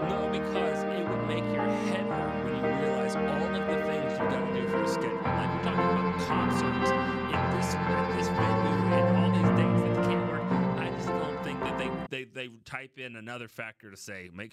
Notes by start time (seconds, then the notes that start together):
Already playing: D#4
0.02 D#2 D#3 G3 A#4
0.54 A#3 D#4 G4
1.06 A#1 A#2 G#3 D4
1.58 A#3 D4 G#4
2.11 D#2 D#3 G3 D#4
2.63 A#3 D#4 G4
3.15 D#2 D#3
3.68 A#3 D#4 G4
4.20 G1 G2 E3 C4 A#4
4.73 C4 E4 A#4
5.24 F1 F2 F3 A4
5.78 C4 F4 A4
6.29 E1 E2 G3 G4
6.81 C4 G4 C5
7.33 F1 F2 F3 A4
7.86 C4 A4 C5
8.38 A1 A2 C4
8.91 C4 F4 C5
9.43 A#1 A#2 D4 A#4
9.97 D4 F4 A#4
10.51 C2 C3 C4 A4
11.07 C4 F4 A4
11.61 C2 C3 E3 G4